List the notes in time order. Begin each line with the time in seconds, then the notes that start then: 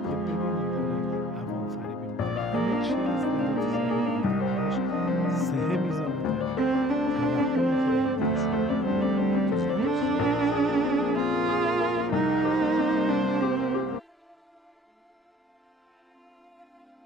Already playing: G#3 G#4 C5 F5
0.05 F2 F3 G#4
0.40 F4
0.77 C3
1.13 G#4
1.48 D#4
1.84 G#4
2.19 A#1 G#3 A#4 D5
2.36 D5 F5
2.54 A#3 G#4 D5
2.72 D4 F5
2.89 C4 D#4 D5
3.06 D4 F5
3.23 D#4 D5
3.39 D4 F5
3.56 A#3 G#4 D5
3.73 D5 F5
3.89 G#4 D5
4.06 D4 F5
4.22 C2 G3 D#5
4.40 C5
4.57 A#4 D#5
4.74 C4 C5
4.91 F3 D4 D#5
5.07 C4 C5
5.24 D4 D#5
5.41 C4 C5
5.57 D#3 A#4 D#5
5.73 C5
5.90 A#4 D#5
6.06 C4 C5
6.23 D2 F3 A4 C5
6.40 C5 D5
6.57 C4 A4 C5
6.74 C4 D5
6.90 D4 C5
7.07 C4 D5
7.23 D4 C5
7.40 C4 D5
7.55 C4 A4 C5
7.71 C5 D5
7.88 A4 C5
8.04 C4 D5
8.19 D2 A3 C5
8.36 C5 D5
8.52 A4 C5
8.69 C4 D5
8.85 G3 D4 C5
9.02 C4 D5
9.18 D4 C5
9.35 C4 D5
9.52 F3 A4 C5
9.69 C5 D5
9.84 D4 A4 C5
10.02 C4 D5
10.18 A#1 G#4 A#4
10.35 A#4
10.50 G#4
10.68 A#3
10.84 C4
11.02 A#3
11.15 C4 F4
11.32 A#3
11.48 G#4
11.64 A#4
11.81 G#4 A#4
11.97 A#3
12.12 C2 G3 D#4 G4 A#4
12.29 A#4
12.45 G4 C5
12.61 A#3
12.78 C4
12.93 A#3
13.09 C4 D4
13.25 A#3
13.41 C4 G4
13.59 A#4
13.74 G4
13.92 A#3